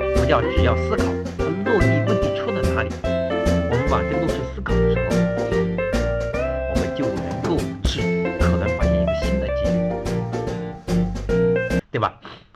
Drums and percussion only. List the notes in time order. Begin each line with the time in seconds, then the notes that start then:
0.16 kick, snare, hi-hat pedal
0.57 brush sweep, kick, snare
0.98 kick, snare, hi-hat pedal
1.25 snare
1.39 brush sweep, kick, snare
1.81 kick, snare, hi-hat pedal
2.07 snare
2.22 brush sweep, kick, snare
2.63 kick, snare, hi-hat pedal
2.90 snare
3.04 brush sweep, kick, snare
3.46 kick, snare, hi-hat pedal
3.73 snare
3.87 brush sweep, kick, snare
4.28 kick, snare, hi-hat pedal
4.69 brush sweep, kick, snare
5.11 kick, snare, hi-hat pedal
5.38 snare
5.52 brush sweep, kick, snare
5.93 kick, snare, hi-hat pedal
6.20 snare
6.34 brush sweep, kick, snare
6.75 kick, snare, hi-hat pedal
7.02 snare
7.17 mid tom
7.31 mid tom
7.44 mid tom
7.58 snare, hi-hat pedal
7.85 kick, crash
7.99 brush sweep, kick, snare
8.40 kick, snare, hi-hat pedal
8.67 snare
8.82 brush sweep, kick, snare
9.23 kick, snare, hi-hat pedal
9.64 brush sweep, kick, snare
10.06 kick, snare, hi-hat pedal
10.33 snare
10.47 brush sweep, kick, snare
10.88 kick, snare, hi-hat pedal
11.15 snare
11.29 brush sweep, kick, snare
11.70 kick, snare, hi-hat pedal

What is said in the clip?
我们就要只要思考它落地问题出在哪里，我们往这个路去思考的时候，我们就能够去可能发现一个新的机遇，对吧？